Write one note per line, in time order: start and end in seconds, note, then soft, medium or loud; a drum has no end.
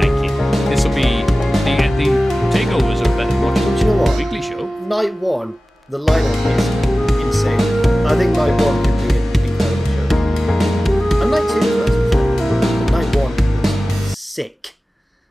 0.00 0.38 C#2 medium
0.00 0.74 G#2 medium
0.00 1.77 G#3 medium
0.00 0.34 G#3 medium
0.00 1.77 C#4 medium
0.00 0.34 C#4 medium
0.00 0.34 F4 medium
0.00 4.02 F4 medium
0.00 0.79 G#4 loud
0.00 0.34 G#4 medium
0.00 kick loud
0.00 ride medium
0.28 ride medium
0.38 1.24 C2 medium
0.38 0.60 G#3 medium
0.38 0.60 C#4 medium
0.38 0.60 F4 medium
0.38 0.61 A#4 medium
0.53 snare loud
0.53 ride medium
0.66 0.97 G#3 medium
0.66 0.97 C#4 medium
0.66 0.97 F4 medium
0.66 0.98 G#4 medium
0.66 ride soft
0.78 kick medium
0.78 ride medium
0.90 snare soft
1.03 1.35 G#3 medium
1.03 1.35 C#4 medium
1.03 1.35 F4 medium
1.03 1.35 G4 medium
1.03 kick medium
1.03 ride medium
1.28 1.52 A#1 medium
1.28 kick loud
1.28 ride medium
1.40 1.62 G#3 medium
1.40 1.62 C#4 medium
1.40 1.62 F4 medium
1.40 1.62 G#4 medium
1.40 ride soft
1.54 1.77 G#1 medium
1.54 snare loud
1.54 ride medium
1.65 1.78 G#3 medium
1.65 1.79 C#4 medium
1.65 1.77 F4 medium
1.65 1.79 G#4 medium
1.78 2.38 C2 medium
1.78 2.50 G2 medium
1.78 4.03 C3 medium
1.78 2.31 G3 medium
1.78 4.03 G3 medium
1.78 2.31 C4 medium
1.78 2.31 F4 medium
1.78 2.31 G4 loud
1.78 kick loud
1.78 ride medium
2.05 2.31 G4 loud
2.05 ride medium
2.30 2.59 F4 medium
2.30 ride medium
2.41 3.26 A#1 medium
2.41 2.63 G3 medium
2.41 2.63 C4 medium
2.41 2.63 F4 medium
2.41 2.63 G4 medium
2.54 2.81 G4 medium
2.54 snare loud
2.54 ride medium
2.66 2.98 G3 medium
2.66 2.98 C4 medium
2.66 2.98 F4 medium
2.66 2.99 A#4 medium
2.80 5.54 F4 medium
2.80 kick medium
2.80 ride medium
3.04 3.36 G3 medium
3.04 3.36 C4 medium
3.04 3.36 F4 medium
3.04 3.36 A#4 medium
3.04 kick medium
3.04 ride medium
3.30 3.77 C2 loud
3.30 ride soft
3.42 3.63 G3 medium
3.42 3.63 C4 medium
3.42 3.63 F4 medium
3.42 3.64 A#4 loud
3.56 snare loud
3.56 ride medium
3.66 3.98 G3 medium
3.66 3.99 C4 medium
3.66 3.99 F4 medium
3.66 3.99 G4 loud
3.81 4.04 A#1 medium
3.81 kick medium
3.81 ride medium
4.06 kick loud
4.06 crash medium
6.07 6.43 G#1 loud
6.07 6.79 G#2 medium
6.07 6.79 D#3 medium
6.07 6.39 A#3 medium
6.07 6.39 C4 medium
6.07 6.39 D#4 medium
6.07 6.39 G#4 medium
6.07 6.39 A#4 loud
6.07 kick loud
6.07 crash loud
6.34 ride medium
6.45 7.30 A#1 medium
6.45 7.29 A#3 medium
6.45 7.29 C4 medium
6.45 7.29 D#4 medium
6.45 7.29 G#4 medium
6.45 7.29 A#4 loud
6.58 snare loud
6.58 ride medium
6.72 ride soft
6.83 6.99 G4 medium
6.83 kick medium
6.83 ride medium
6.97 7.62 G#4 medium
7.08 kick loud
7.08 ride medium
7.34 7.80 G#1 medium
7.34 ride medium
7.46 7.82 A#3 medium
7.46 7.82 C4 medium
7.46 7.84 D#4 medium
7.46 7.84 G#4 medium
7.46 7.82 A#4 medium
7.59 8.08 A#4 loud
7.59 snare loud
7.59 ride medium
7.83 8.08 A#1 loud
7.83 8.55 A#2 medium
7.83 8.55 F3 medium
7.83 8.36 A#3 medium
7.83 8.36 C4 medium
7.83 8.37 C#4 medium
7.83 8.37 F4 medium
7.83 8.36 A#4 medium
7.83 kick loud
7.83 ride medium
8.09 8.44 A#1 loud
8.09 8.35 G4 loud
8.09 ride medium
8.34 8.84 F4 medium
8.34 ride medium
8.46 9.31 G#1 loud
8.46 8.57 A#3 medium
8.46 8.57 C4 medium
8.46 8.57 C#4 medium
8.46 8.57 F4 medium
8.46 8.57 A#4 medium
8.59 9.44 A#3 medium
8.59 9.43 C4 medium
8.59 9.44 C#4 medium
8.59 9.44 F4 medium
8.59 9.44 A#4 medium
8.59 snare loud
8.59 ride medium
8.84 kick medium
8.84 ride medium
8.97 snare soft
9.09 kick medium
9.09 ride medium
9.35 9.58 G1 medium
9.35 kick loud
9.35 ride medium
9.47 ride soft
9.60 9.84 F1 loud
9.60 snare loud
9.60 ride medium
9.85 10.09 C#2 loud
9.85 ride medium
10.10 10.46 D#2 loud
10.10 10.82 A#2 medium
10.10 10.42 G#3 medium
10.10 10.42 A#3 medium
10.10 10.42 D#4 medium
10.10 10.42 G#4 medium
10.10 10.42 A#4 loud
10.10 kick loud
10.10 ride medium
10.36 ride medium
10.47 11.36 F2 medium
10.47 11.32 G#3 medium
10.47 11.33 A#3 medium
10.47 11.33 D#4 medium
10.47 11.33 G#4 medium
10.47 11.33 A#4 loud
10.60 snare loud
10.60 ride medium
10.85 11.02 G4 loud
10.85 kick medium
10.85 ride medium
11.01 11.66 G#4 loud
11.11 kick medium
11.11 ride medium
11.36 11.83 D#2 loud
11.36 ride medium
11.49 12.02 G#3 medium
11.49 12.02 A#3 medium
11.49 12.02 D#4 medium
11.49 12.02 G#4 medium
11.49 12.02 A#4 medium
11.49 ride soft
11.62 12.15 A#4 loud
11.62 snare loud
11.62 ride medium
11.87 12.13 A#1 medium
11.87 kick medium
11.87 ride medium
12.12 12.48 C2 loud
12.12 12.84 G2 medium
12.12 12.44 A#3 medium
12.12 12.44 C4 medium
12.12 12.44 E4 medium
12.12 12.44 G4 medium
12.12 12.41 G4 loud
12.12 12.44 A#4 medium
12.12 kick loud
12.12 ride medium
12.38 12.89 E4 medium
12.38 ride medium
12.50 13.35 A#1 medium
12.50 12.61 A#3 medium
12.50 12.60 C4 medium
12.50 12.61 E4 medium
12.50 12.61 G4 medium
12.50 12.61 A#4 medium
12.62 13.47 A#3 medium
12.62 13.47 C4 medium
12.62 13.47 E4 medium
12.62 13.47 G4 medium
12.62 13.47 A#4 medium
12.62 snare loud
12.62 ride medium
12.88 kick medium
12.88 ride medium
13.01 snare soft
13.13 kick loud
13.13 ride medium
13.38 13.62 G#1 medium
13.38 kick loud
13.38 ride medium
13.63 13.87 G1 loud
13.63 snare loud
13.63 ride medium
13.89 14.12 G1 medium
13.89 open hi-hat medium
13.89 ride medium